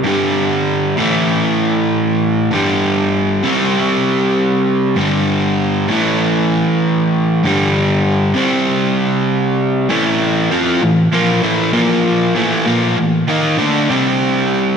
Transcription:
\new Staff \with { instrumentName = "Overdriven electric guitar" } { \clef bass \time 4/4 \key a \minor \tempo 4 = 98 <g, d g>4. <a, e a>2~ <a, e a>8 | <g, d g>4. <c g c'>2~ <c g c'>8 | <g, d g>4. <a, e a>2~ <a, e a>8 | <g, d g>4. <c g c'>2~ <c g c'>8 |
<a, e a>4 <f c' f'>8 <a, e>8 <bes, f bes>8 <a, e a>8 <bes, f bes>4 | <a, e a>8 <bes, f bes>8 <a, e>8 <dis bes dis'>8 <d a d'>8 <c g c'>4. | }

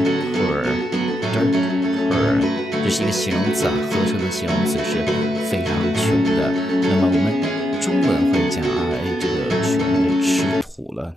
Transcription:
\new Staff \with { instrumentName = "Steel-string acoustic guitar" } { \time 4/4 \key d \lydian \tempo 4 = 204 <d fis b fis' a'>8 <b fis' a'>8 <d fis b fis' a'>8 <b fis' a'>8 <fis b fis' a'>8 <b fis' a'>8 <d fis b fis' a'>8 <b fis' a'>8 | <a, e fis a cis' a'>8 <fis a cis' a'>8 <a, e fis a cis' a'>8 <fis a cis' a'>8 <fis a cis' a'>8 <fis a cis' a'>8 <a, e fis a cis' a'>8 <fis a cis' a'>8 | <d fis a fis' b'>8 <a fis' b'>8 <d fis a fis' b'>8 <a fis' b'>8 <fis a fis' b'>8 <a fis' b'>8 <d fis a fis' b'>8 <a fis' b'>8 | <d fis a fis' b'>8 <a fis' b'>8 <d fis a fis' b'>8 <a fis' b'>8 <fis a fis' b'>8 <a fis' b'>8 <d fis a fis' b'>8 <a fis' b'>8 |
<d fis a fis' b'>8 <a fis' b'>8 <d fis a fis' b'>8 <a fis' b'>8 <fis a fis' b'>8 <a fis' b'>8 <d fis a fis' b'>8 <a fis' b'>8 | <a, e fis a cis' a'>8 <fis a cis' a'>8 <a, e fis a cis' a'>8 <fis a cis' a'>8 <fis a cis' a'>8 <fis a cis' a'>8 <a, e fis a cis' a'>8 <fis a cis' a'>8 | <e gis b cis' gis'>8 <b cis' gis'>8 <e gis b cis' gis'>8 <b cis' gis'>8 <gis b cis' gis'>8 <b cis' gis'>8 <e gis b cis' gis'>8 <b cis' gis'>8 | <d fis b fis' a'>8 <b fis' a'>8 <d fis b fis' a'>8 <b fis' a'>8 <fis b fis' a'>8 <b fis' a'>8 <d fis b fis' a'>8 <b fis' a'>8 |
<a, e fis a cis' a'>8 <fis a cis' a'>8 <a, e fis a cis' a'>8 <fis a cis' a'>8 <fis a cis' a'>8 <fis a cis' a'>8 <a, e fis a cis' a'>8 <fis a cis' a'>8 | }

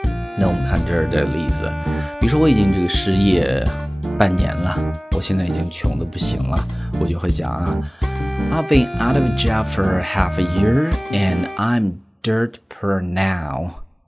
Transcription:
<<
  \new Staff \with { instrumentName = "Tenor saxophone" } { \time 4/4 \key bes \major \tempo 4 = 83 f'4 d'4 d'4 g'4 | f'8 r8 d'8 ees'2 r8 | r2. g'4 | f'4 d'8 ees'4. g'4 | }
  \new Staff \with { instrumentName = "Clean electric guitar" } { \time 4/4 \key bes \major r8 <f a d' f'>8 r8 <f a d' f'>8 r8 <ees bes d' g'>8 r8 <ees bes d' g'>8 | r8 <f a d' f'>8 r8 <f a d' f'>8 r8 <ees bes d' g'>8 r8 <ees bes d' g'>8 | r8 <f a d' f'>8 r8 <f a d' f'>8 r8 <g bes d' g'>8 r8 <g bes d' g'>8 | r8 <f a d' f'>8 r8 <f a d' f'>8 r8 <g bes d' g'>8 r8 <g bes d' g'>8 | }
  \new Staff \with { instrumentName = "Clean electric guitar" } { \clef bass \time 4/4 \key bes \major d16 r16 bes,16 c16 r2 r16 d16 d16 r16 | d16 r16 bes,16 c16 r4 r16 bes,16 c16 r8 d16 bes,16 r16 | d16 r16 bes,16 c16 r2 r16 d16 d16 r16 | d16 r16 bes,16 c16 r4 r16 d16 d16 r8 c16 bes,16 r16 | }
  \new Staff \with { instrumentName = "Fingered electric bass" } { \clef bass \time 4/4 \key bes \major bes,,16 r16 a,,16 c,16 bes,,8 d,16 r16 ees,8 d,16 r16 c,8. r16 | r16 bes,,16 c,8 d,8. r16 ees,8 ees,16 r4 r16 | bes,,16 r16 a,,16 c,16 bes,,8 d,16 r16 ees,8 d,16 r16 c,8. r16 | r16 bes,,16 c,8 d,8. r16 ees,8 ees,16 r4 r16 | }
  \new DrumStaff \with { instrumentName = "Drums" } \drummode { \time 4/4 <hh bd>8 hh16 hh16 <hh bd ss>8 hh16 hh16 <hh bd>8 hh16 hh16 <hh bd ss>8 hho16 hh16 | <hh bd>8 hh16 hh16 <hh bd ss>8 hh16 hh16 <hh bd>8 hh16 hh16 <hh bd ss>8 hho16 hh16 | <hh bd>8 hh16 hh16 <hh bd ss>8 hh16 hh16 <hh bd>8 hh16 hh16 <hh bd ss>8 hho16 hh16 | <hh bd>8 hh16 hh16 <hh bd ss>8 hh16 hh16 <hh bd>8 hh16 hh16 <hh bd ss>8 hho16 hh16 | }
>>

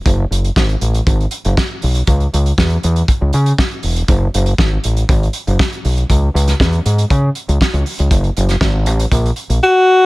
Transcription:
<<
  \new Staff \with { instrumentName = "Tenor saxophone" } { \time 4/4 \key fis \dorian \tempo 4 = 119 r1 | r1 | r1 | r1 |
r2. fis'4 | }
  \new Staff \with { instrumentName = "Fingered electric bass" } { \clef bass \time 4/4 \key fis \dorian fis,,8 fis,,8 gis,,8 a,,8 gis,,8 r16 fis,,16 r8 b,,8 | cis,8 cis,8 e,8 e,8 r16 cis,16 cis8 r8 e,,8 | fis,,8 fis,,8 gis,,8 a,,8 gis,,8 r16 fis,,16 r8 b,,8 | cis,8 cis,8 e,8 gis,8 cis8 r16 cis,16 r16 cis,16 r16 cis,16 |
fis,,8 fis,,8 gis,,8 a,,8 ais,,8 r16 ais,,16 r4 | }
  \new DrumStaff \with { instrumentName = "Drums" } \drummode { \time 4/4 <hh bd>8 hh16 hh16 <bd sn>16 hh16 hh16 hh16 <hh bd>16 hh16 hh16 hh16 <bd sn>8 hho16 hh16 | <hh bd>16 hh16 hh16 hh16 <bd sn>16 hh16 hh16 hh16 <hh bd>8 hh16 hh16 <bd sn>16 hh16 hho16 hh16 | <hh bd>8 hh16 hh16 <bd sn>8 hh16 hh16 <hh bd>16 hh16 hh16 hh16 <bd sn>16 hh16 hho16 hh16 | <hh bd>8 hh16 <hh sn>16 <bd sn>16 hh16 hh16 hh16 <hh bd>8 hh16 hh16 <bd sn>16 hh16 hho16 hh16 |
<hh bd>16 hh16 hh16 <hh sn>16 <bd sn>8 hh16 hh16 <hh bd>16 hh16 hh16 hh16 r4 | }
>>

